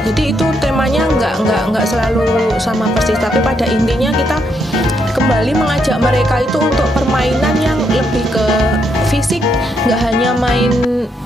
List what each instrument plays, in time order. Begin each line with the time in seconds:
Already playing: cavaquinho F4 G#4 C#5, steel pan F5
0.05 upright bass G#1, closed hi-hat
0.17 kick, cross-stick, closed hi-hat
0.29 high conga
0.40 upright bass C#2, cavaquinho F4 G#4 C#5, closed hi-hat, low conga
0.53 cross-stick, closed hi-hat
0.62 steel pan D#5, kick, closed hi-hat
0.75 upright bass C#2, steel pan C#5, high conga
0.85 closed hi-hat, low conga
0.94 steel pan B4, high conga
0.99 cavaquinho F4 G#4 C#5, closed hi-hat
1.09 upright bass F#2, cavaquinho F#4 A#4 C#5, steel pan C#5, kick, closed hi-hat
1.17 steel pan C#5
1.24 steel pan C#5
1.31 steel pan C#5, cross-stick, closed hi-hat
1.39 steel pan C#5
1.45 upright bass F#2, cavaquinho F#4 A#4 C#5, steel pan C#5, closed hi-hat, high conga
1.54 steel pan C#5, kick, cross-stick, closed hi-hat
1.62 steel pan C#5
1.79 cavaquinho F#4 A#4 C#5, steel pan D#5, closed hi-hat, high conga, low conga
1.92 upright bass C#2, closed hi-hat
2.03 steel pan F5, kick, cross-stick, closed hi-hat
2.15 steel pan D#5, high conga
2.26 upright bass F#2, cavaquinho F#4 A#4 C#5, closed hi-hat
2.35 steel pan F5
2.39 cross-stick, closed hi-hat
2.50 steel pan F#5, kick, closed hi-hat
2.62 upright bass F#3
2.73 cross-stick, closed hi-hat, low conga
2.85 cavaquinho F#4 A#4 D#5, closed hi-hat, high conga
2.96 upright bass D#2, cavaquinho D#4 F#4 A#4, steel pan D#5, kick, closed hi-hat
3.14 steel pan F5
3.20 cross-stick, closed hi-hat
3.29 upright bass D#2, cavaquinho D#4 F#4 A#4, steel pan F#5, closed hi-hat, high conga
3.44 kick, cross-stick, closed hi-hat
3.66 cavaquinho D#4 F#4 A#4, closed hi-hat, high conga, low conga
3.79 upright bass A#1, closed hi-hat
3.90 kick, cross-stick, closed hi-hat
4.03 high conga
4.12 upright bass D#2, cavaquinho D#4 F#4 A#4, closed hi-hat
4.26 cross-stick, closed hi-hat
4.37 kick, closed hi-hat
4.50 upright bass D#3
4.60 closed hi-hat, low conga
4.73 cavaquinho D#4 F#4 A#4, closed hi-hat, high conga
4.83 upright bass G#1, cavaquinho D#4 G#4 C5, kick, closed hi-hat
5.07 cross-stick, closed hi-hat
5.20 upright bass G#1, cavaquinho D#4 G#4 C5, closed hi-hat, high conga
5.31 kick, cross-stick, closed hi-hat
5.54 cavaquinho D#4 G#4 C5, steel pan F#5, closed hi-hat, high conga, low conga
5.67 upright bass D#2, closed hi-hat
5.78 steel pan D#5, kick, cross-stick, closed hi-hat
5.90 high conga
6.01 upright bass G#1, cavaquinho D#4 G#4 C5, steel pan C5, closed hi-hat
6.10 steel pan C5
6.14 cross-stick, closed hi-hat
6.18 steel pan C5
6.24 steel pan C5, kick, closed hi-hat
6.31 steel pan C5
6.38 upright bass G#2, steel pan C5
6.46 steel pan C5, cross-stick, closed hi-hat, low conga
6.54 steel pan C5
6.61 cavaquinho D#4 G#4 A#4, closed hi-hat, high conga
6.70 upright bass C#2, cavaquinho F4 G#4 C#5, steel pan C#5, kick, snare
6.84 snare
6.96 snare, low conga
7.08 upright bass C#2, cavaquinho F4 G#4 C#5, snare, high conga
7.19 steel pan F5, kick, snare
7.27 steel pan F5
7.31 steel pan F5, snare
7.41 cavaquinho F4 G#4 C#5, steel pan F5, snare, high conga, low conga
7.50 steel pan F5
7.54 upright bass G#1, steel pan F5, snare
7.64 steel pan F5, kick, snare
7.72 steel pan F5
7.78 snare, high conga
7.89 upright bass C#2, cavaquinho F4 G#4 C#5, snare, low conga
8.02 snare
8.13 upright bass D#2, kick, snare
8.24 snare
8.36 upright bass C#2, snare, low conga
8.48 cavaquinho F4 G#4 C#5, snare, high conga
8.59 upright bass C#2, cavaquinho F4 G#4 C#5, kick, closed hi-hat
8.72 high conga
8.83 cross-stick, closed hi-hat, low conga
8.94 upright bass G#1, cavaquinho F4 G#4 C#5, cross-stick, closed hi-hat
9.06 kick, closed hi-hat
9.30 upright bass G#1, cross-stick, closed hi-hat, low conga
9.41 cavaquinho F4 G#4 A#4, closed hi-hat, high conga
9.53 kick, closed hi-hat
9.76 cavaquinho F4 G#4 C#5, cross-stick, closed hi-hat
9.90 closed hi-hat, high conga
10.01 kick, closed hi-hat
10.12 cavaquinho F4 G#4 C#5
10.24 closed hi-hat, low conga
10.37 upright bass C#2, closed hi-hat
10.47 upright bass C2, cavaquinho E4 G4 C5, kick, closed hi-hat
10.60 high conga
10.71 cross-stick, closed hi-hat, low conga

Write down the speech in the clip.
jadi itu temanya nggak nggak nggak selalu sama persis tapi pada intinya kita kembali mengajak mereka itu untuk permainan yang lebih ke fisik nggak hanya main